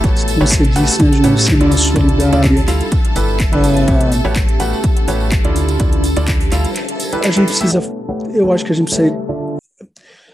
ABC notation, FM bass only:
X:1
M:4/4
L:1/16
Q:"Swing 16ths" 1/4=125
K:Amix
V:1 name="FM bass" clef=bass
A,,,3 A,,,3 A,,, z3 A,,3 D,,3 | D,,3 D,,3 D,, z3 G,,,3 G,,,3 | A,,,3 A,,,3 A,,, z3 A,,,3 D,,3 | D,,3 D,,3 D,, z8 z |
z16 |]